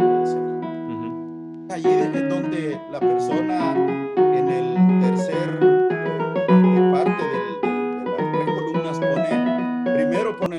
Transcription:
Already playing: E3 G#3
0.00 B3 F#4
0.62 E4
1.84 D#3 F#4
2.01 D#4
2.14 C#4
2.43 D#4
2.72 E4
3.01 B2 F#4
3.31 D#4
3.60 C#3 E4
3.75 F#4
3.88 G#4
4.17 D#3 F#4
4.47 E3
4.75 F#3
4.89 G#4
5.03 A#4
5.19 C#5
5.32 D#3 B4
5.61 F#4
5.90 E3 G#4
6.05 B4
6.19 A#4
6.35 C#5
6.48 F#3 B4
6.64 G#4
6.76 F#4
7.06 G#3 G#4
7.21 A#4
7.34 B4
7.63 B3 G#4
8.06 B4
8.18 D#3 A#4
8.33 B4
8.47 A#4
8.74 E3 E4 B4
9.02 C#5
9.16 E5
9.31 B3 D#5
9.46 E5
9.58 D#5
9.86 C#5
10.14 B4
10.42 A3 C#5

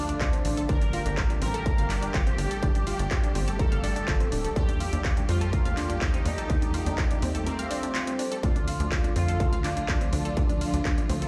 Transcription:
Already playing: D2 D3 F3 A3 D4 F4
0.09 D4 D5, closed hi-hat
0.21 F2 F4 F5, kick, clap, closed hi-hat
0.33 C4 C5, closed hi-hat
0.45 A1 D4 D5, open hi-hat
0.57 A4 A5, closed hi-hat
0.69 G1 G3 D4 G4 A#4 D5, kick, closed hi-hat
0.82 D4 D5, closed hi-hat
0.93 F4 F5, open hi-hat
1.06 G1 D4 D5, closed hi-hat
1.17 F4 F5, kick, clap, closed hi-hat
1.30 D4 D5, closed hi-hat
1.42 A1 C4 A#4 C5, open hi-hat
1.54 A4 A5, closed hi-hat
1.66 A#4 A#5, kick, closed hi-hat
1.78 G1 F5 F6, closed hi-hat
1.90 D4 D5, clap, open hi-hat
2.03 D4 D5, closed hi-hat
2.14 G1 F4 G4 F5, kick, clap, closed hi-hat
2.27 C4 C5, closed hi-hat
2.38 G1 D4 D5, open hi-hat
2.51 A4 A5, closed hi-hat
2.63 G1 D4 D5, kick, closed hi-hat
2.75 D4 D5, closed hi-hat
2.87 F4 F5, open hi-hat
2.99 G1 D4 D5, closed hi-hat
3.11 F4 F5, kick, clap, closed hi-hat
3.24 D4 D5, closed hi-hat
3.35 G1 C4 C5, open hi-hat
3.48 A4 A5, closed hi-hat
3.59 A4 A#4 A#5, kick, closed hi-hat
3.72 G1 F5 F6, closed hi-hat
3.84 D4 D5, open hi-hat
3.96 D4 D5, closed hi-hat
4.08 G1 F4 F5, kick, clap, closed hi-hat
4.20 C4 C5, closed hi-hat
4.32 D1 D4 D5, open hi-hat
4.45 A4 A5, closed hi-hat
4.56 D#2 D4 G4 D5, kick, closed hi-hat
4.69 D4 D5, closed hi-hat
4.80 F4 F5, open hi-hat
4.93 D#2 D4 D5, closed hi-hat
5.05 F4 F5, kick, clap, closed hi-hat
5.17 D4 D5, closed hi-hat
5.29 F2 C4 F4 C5, open hi-hat
5.41 A4 A5, closed hi-hat
5.53 A#4 A#5, kick, closed hi-hat
5.65 D#2 F5 F6, closed hi-hat
5.77 D4 D5, clap, open hi-hat
5.90 D4 D5, closed hi-hat
6.01 D#2 D#4 F4 F5, kick, clap, closed hi-hat
6.14 C4 C5, closed hi-hat
6.25 D#2 D4 D5, open hi-hat
6.38 A4 A5, closed hi-hat
6.50 D#2 A3 D4 D5, kick, closed hi-hat
6.62 D4 D5, closed hi-hat
6.74 F4 F5, open hi-hat
6.86 D#2 D4 D5, closed hi-hat
6.98 F4 F5, kick, clap, closed hi-hat
7.11 D4 D5, closed hi-hat
7.22 D#2 C4 C5, open hi-hat
7.35 A4 A5, closed hi-hat
7.46 C4 A#4 A#5, closed hi-hat
7.59 F5 F6, closed hi-hat
7.71 D4 D5, open hi-hat
7.83 D4 D5, closed hi-hat
7.95 F4 F5, clap, closed hi-hat
8.07 C4 C5, closed hi-hat
8.19 D4 D5, open hi-hat
8.32 A4 A5, closed hi-hat
8.43 D2 D3 F3 A3 D4 F4 D5, kick, closed hi-hat
8.56 D4 D5, closed hi-hat
8.68 F4 F5, open hi-hat
8.80 D2 D4 D5, closed hi-hat
8.92 F4 F5, kick, clap, closed hi-hat
9.04 D4 D5, closed hi-hat
9.16 F2 C4 F4 C5, open hi-hat
9.28 A4 A5, closed hi-hat
9.40 A4 A5, kick, closed hi-hat
9.53 D2 F5 F6, closed hi-hat
9.64 D4 D5, clap, open hi-hat
9.77 D4 D5, closed hi-hat
9.88 D2 D4 F4 F5, kick, clap, closed hi-hat
10.01 C4 C5, closed hi-hat
10.13 D2 D4 D5, open hi-hat
10.25 A4 A5, closed hi-hat
10.37 D2 D4 D5, kick, closed hi-hat
10.49 D4 D5, closed hi-hat
10.61 F4 F5, open hi-hat
10.74 D2 D4 D5, closed hi-hat
10.85 F4 F5, kick, clap, closed hi-hat
10.98 D4 D5, closed hi-hat
11.09 D2 C4 C5, open hi-hat
11.22 A4 A5, closed hi-hat

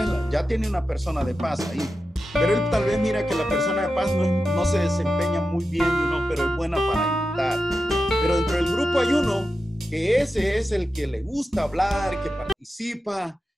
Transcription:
Already playing: F4
0.06 C2, open hi-hat
0.63 closed hi-hat
1.02 open hi-hat
1.21 F2, high tom
1.40 high tom
1.59 snare
1.78 snare
2.16 muted upright bass stroke, kick, crash
2.34 A#1 D4
2.73 C4, kick, ride
2.92 A1
3.30 A#3, snare, open hi-hat
3.49 D2 D4, open hi-hat
3.88 C4
4.06 F#2, closed hi-hat
4.45 D4, open hi-hat
4.64 F2, open hi-hat
5.05 D4
5.21 closed hi-hat
5.60 open hi-hat
5.79 C2 F4, open hi-hat
6.36 F4, closed hi-hat
6.75 G4, open hi-hat
6.94 A1 D#4, open hi-hat
7.34 F4
7.51 closed hi-hat
7.70 D2, snare
7.89 C2 G4, snare, open hi-hat
8.08 C2 A4, open hi-hat
8.47 F4, snare
8.65 E2, closed hi-hat
9.04 open hi-hat
9.23 A1, open hi-hat
9.80 closed hi-hat
10.18 G1, open hi-hat
10.37 C2, open hi-hat
10.95 closed hi-hat
11.33 muted upright bass stroke
11.53 G1, open hi-hat
11.91 D4, kick, ride
12.48 F1, open hi-hat

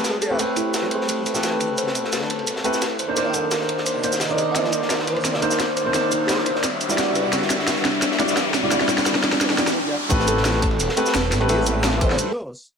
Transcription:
Already playing: A3 C4 G4 B4, riser
0.04 A5, snare, closed hi-hat, ride, shaker
0.22 A4, closed hi-hat, ride, shaker
0.30 A3 C4 G4 B4
0.39 A3 C4 G4 B4, closed hi-hat, ride, shaker
0.56 A3 C4 E4 G4 B4, closed hi-hat, ride, shaker
0.74 snare, closed hi-hat, ride, shaker
0.84 snare
0.91 C5, closed hi-hat, ride
1.01 snare
1.09 A4, closed hi-hat, ride, shaker
1.26 A4, closed hi-hat, ride, shaker
1.34 A3 C4 G4 B4, snare, shaker
1.43 B4, snare, closed hi-hat, ride, shaker
1.60 closed hi-hat, ride, shaker
1.78 C5, closed hi-hat, ride, shaker
1.87 snare
1.95 closed hi-hat, ride, shaker
2.05 snare
2.13 A5, snare, closed hi-hat, ride, shaker
2.21 snare
2.30 A4, closed hi-hat, ride
2.39 ride
2.47 closed hi-hat, ride, shaker
2.56 snare
2.64 A3 C4 E4 G4 B4, closed hi-hat, ride, shaker
2.74 snare, shaker
2.82 snare, closed hi-hat, ride, shaker
2.99 D#3 A#3 C5 D5, closed hi-hat, ride, shaker
3.08 A#3 D4 D#4 C5
3.16 A#3 D4 D#4 C5, closed hi-hat, ride, shaker
3.33 A#3 D4 D#4 A4 C5, closed hi-hat, ride, shaker
3.51 A#4, snare, closed hi-hat, ride, shaker
3.61 snare
3.69 closed hi-hat, ride
3.78 snare
3.86 C5, closed hi-hat, ride, shaker
4.03 A#3 D4 D#4 C5, closed hi-hat, ride, shaker
4.12 snare, shaker
4.20 D#5, snare, closed hi-hat, ride, shaker
4.28 A#3 D4 D#4 D5
4.38 D#5, closed hi-hat, ride, shaker
4.55 snare, closed hi-hat, ride, shaker
4.64 snare
4.72 D#4, closed hi-hat, ride, shaker
4.82 snare
4.90 snare, closed hi-hat, ride, shaker
4.99 snare
5.07 C5, closed hi-hat, ride
5.16 ride
5.24 snare, closed hi-hat, ride, shaker
5.34 snare
5.42 A#3 D4 D#4 C5, closed hi-hat, ride, shaker
5.51 snare, shaker
5.60 snare, closed hi-hat, ride, shaker
5.77 C5, closed hi-hat, ride, shaker
5.85 A#3 D4 D#4 C5
5.94 A#3 D4 D#4 C5, snare, closed hi-hat, ride, shaker
6.11 A#3 D4 D#4 C5, closed hi-hat, ride, shaker
6.29 snare, closed hi-hat, ride, shaker
6.38 snare
6.46 C5, closed hi-hat, ride
6.56 snare
6.63 G3 F#4 E5, snare, closed hi-hat, ride, shaker
6.81 D4, closed hi-hat, ride, shaker
6.89 G3 E4 F#4 D5, snare, shaker
6.98 snare, closed hi-hat, ride, shaker
7.15 B4, closed hi-hat, ride, shaker
7.32 snare, closed hi-hat, ride, shaker
7.42 snare
7.50 D4, snare, closed hi-hat, ride, shaker
7.59 snare
7.67 snare, closed hi-hat, ride, shaker
7.76 snare
7.85 D4, snare, closed hi-hat, ride
7.94 ride
8.02 snare, closed hi-hat, ride, shaker
8.12 snare
8.19 G3 D4 E4 F#4 D5, snare, closed hi-hat, ride, shaker
8.28 snare, shaker
8.36 snare, closed hi-hat, ride, shaker
8.54 D4, snare, closed hi-hat, ride, shaker
8.62 G3 E4 F#4 D5
8.71 G3 D4 E4 F#4 D5, snare, closed hi-hat, ride, shaker
8.80 snare
8.88 G3 D4 E4 F#4 D5, snare, closed hi-hat, ride, shaker
8.98 snare, shaker
9.06 D4, snare, closed hi-hat, ride, shaker
9.15 snare
9.24 D4, snare, closed hi-hat, ride
9.32 snare
9.41 D4, snare, closed hi-hat, ride, shaker
9.50 snare
9.58 G3 D4 E4 F#4 D5, snare, closed hi-hat, ride, shaker
9.67 snare, shaker
10.09 A1 G3 A3 C4 G4 B4, kick, closed hi-hat, ride, shaker
10.20 snare
10.28 A4, closed hi-hat, ride, shaker
10.37 snare
10.45 snare, closed hi-hat, ride, shaker
10.54 snare
10.62 A4, kick, open hi-hat, ride
10.71 ride
10.80 E1, closed hi-hat, ride, shaker
10.89 snare
10.96 A3 C4 G4 B4, closed hi-hat, ride, shaker
11.06 snare, shaker
11.14 E1 A4, snare, closed hi-hat, ride, shaker
11.32 A1, snare, open hi-hat, ride, shaker
11.40 A3 C4 G4 B4, snare
11.48 A1 A3 C4 G4 B4 E5, closed hi-hat, ride, shaker
11.65 A3 C4 G4 B4, closed hi-hat, ride, shaker
11.84 A4, snare, closed hi-hat, ride, shaker
11.92 snare
12.01 C5, kick, open hi-hat, ride
12.10 snare
12.18 closed hi-hat, ride, shaker

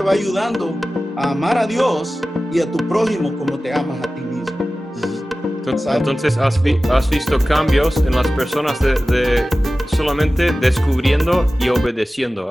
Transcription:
Already playing: D#3 A#3 C4 D4
0.11 F3 G3 D4 F4 G4 A#4
0.54 G3 D4 F4 A#4, cross-stick
0.83 cross-stick
0.95 G3 D4 F4 A#4
1.23 F3 C4 D4 A4, cross-stick
1.51 F3 C4 D4 A4, cross-stick
1.80 cross-stick
2.23 cross-stick
2.35 F3 A#3 D4 A4
2.79 F3 A#3 D4 A4, cross-stick
3.07 cross-stick
3.19 F3 A#3 D4 A4
3.47 F3 C4 D4 D#4 A#4, cross-stick
3.76 F3 C4 D4 D#4 A#4, cross-stick
4.04 cross-stick
4.47 cross-stick
4.60 G3 D4 F4 G4 A#4
5.03 G3 D4 F4 A#4, cross-stick
5.31 cross-stick
5.44 G3 D4 F4 A#4
5.72 A3 D4 F4 A4 C5, high tom
5.87 high tom
6.00 A3 D4 F4 C5, mid tom
6.28 mid tom
6.43 mid tom
6.56 floor tom
6.71 floor tom
6.84 A#1 A3 D4 F4 A4 A#4, kick, low conga, shaker
7.00 shaker
7.12 G4 A#4, shaker
7.27 A#1 A3 D4 F4 A4 A#4 C5, kick, cross-stick, shaker
7.40 high bongo, shaker
7.55 A#4 D5, cross-stick, shaker
7.68 A1 A3 D4 F4 A4 A#4 C5, kick, shaker
7.84 shaker
7.96 C2 F3 D4 D#4 A#4, kick, high bongo, low conga, shaker
8.12 A4 C5, shaker
8.23 F3 D4 D#4 G4 A#4, cross-stick, low conga, shaker
8.40 low bongo, shaker
8.52 cross-stick, high bongo, shaker
8.68 G4 A#4, shaker
8.80 F1 A4 C5, low bongo, shaker
8.96 cross-stick, high bongo, shaker
9.08 G1 G3 D4 F4 A#4, kick, low conga, shaker
9.24 G4 A#4, shaker
9.37 D#4 G4, shaker
9.51 F1 G3 D4 F4 A#4, kick, cross-stick, shaker
9.64 D4 G4, high bongo, shaker
9.79 cross-stick, shaker
9.92 G1 G3 D4 F4 G4 A#4, kick, shaker
10.08 shaker
10.20 D2 F3 C4 D4 A4, kick, high bongo, low conga, shaker
10.37 shaker
10.47 F3 C4 D4 D#4 G4 A4, cross-stick, low conga, shaker
10.64 C2, low bongo, shaker
10.76 D2 F4 A4, cross-stick, high bongo, shaker
10.92 shaker
11.05 C2 A4 C5, low bongo, shaker
11.20 cross-stick, high bongo, shaker
11.33 A#1 F3 A#3 D4 F4 A4, kick, low conga, shaker
11.48 shaker
11.61 G4 A#4, shaker
11.75 A#1 F3 A#3 D4 A4 C5, kick, cross-stick, shaker

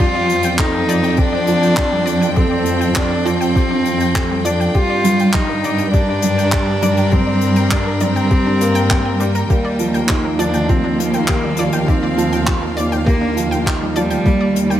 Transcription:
Already playing: C4 D5 G5
0.00 F2 F3 F4 G4
0.15 D5
0.30 closed hi-hat
0.43 G5, closed hi-hat
0.58 A3 D#4 G4, kick, clap
0.74 A4
0.87 F3 A4 D5, closed hi-hat
1.03 G5, closed hi-hat
1.17 C4 D4 G4, kick, closed hi-hat
1.33 D4
1.47 F3, closed hi-hat
1.62 G5, closed hi-hat
1.77 G4, kick, clap
1.92 G3
2.06 D5, closed hi-hat
2.21 G5, closed hi-hat
2.36 A3 C4 G4, kick, closed hi-hat
2.51 D5
2.66 F3, closed hi-hat
2.81 G5, closed hi-hat
2.95 C4 D4 G4, kick, clap
3.11 A4
3.25 F3 C4 D5, closed hi-hat
3.41 G5, closed hi-hat
3.55 F3 G4, kick, closed hi-hat
3.71 D4
3.85 closed hi-hat
4.00 G5, closed hi-hat
4.14 A3 G4, kick, clap
4.31 G3
4.44 F3 D4 D5, closed hi-hat
4.60 G5, closed hi-hat
4.74 G2 G3 F4 G4, kick, closed hi-hat
4.90 D5
5.00 D5
5.04 G3, closed hi-hat
5.19 G5, closed hi-hat
5.33 G3 D#4 G4, kick, clap, closed hi-hat
5.49 A#4
5.59 A#4
5.64 D5, closed hi-hat
5.78 G5, closed hi-hat
5.93 D4 G4, kick, closed hi-hat
6.09 D4
6.22 G3, closed hi-hat
6.38 G5, closed hi-hat
6.52 G4, kick, clap
6.68 G3
6.82 G3 D5, closed hi-hat
6.97 G5, closed hi-hat
7.11 G3 C4 G4, kick, closed hi-hat
7.27 D5
7.41 closed hi-hat
7.56 G5, closed hi-hat
7.71 D4 G4, kick, clap
7.86 A#4
8.00 G3 C4 D5, closed hi-hat
8.16 G5, closed hi-hat
8.31 G4, kick, closed hi-hat
8.46 D4
8.61 A#3, closed hi-hat
8.75 G5, closed hi-hat
8.90 G4 G5, kick, clap
9.05 G5
9.20 G3 G4, closed hi-hat
9.35 A#4, closed hi-hat
9.50 D#2 D#3 G3 A#3 G4, kick, closed hi-hat
9.65 D5
9.79 F3 F4, closed hi-hat
9.94 A#3 G5, closed hi-hat
10.09 D#4 G4, kick, clap
10.24 A#4
10.39 F3 D4 D5 F5, closed hi-hat
10.53 G5, closed hi-hat
10.68 F3 C4 G4, kick, closed hi-hat
10.84 D4
10.99 A#3, closed hi-hat
11.13 G5, closed hi-hat
11.28 A#3 G4, kick, clap
11.44 G3
11.57 F3 D5, closed hi-hat
11.72 G5, closed hi-hat
11.88 C4 D#4 G4, kick, closed hi-hat
12.03 D5
12.18 F3, closed hi-hat
12.32 G5, closed hi-hat
12.47 F3 G4, kick, clap
12.62 A#4
12.77 D5, closed hi-hat
12.92 G5, closed hi-hat
13.05 A#3 G4, kick, closed hi-hat
13.21 D4
13.36 F3, closed hi-hat
13.51 G5, closed hi-hat
13.66 D#4 G4, kick, clap, closed hi-hat
13.81 G3
13.95 F3 G3 D5, closed hi-hat
14.10 G5, closed hi-hat
14.26 D#2 G3 G4, kick, closed hi-hat
14.41 D5
14.56 closed hi-hat
14.67 G3 G5, closed hi-hat

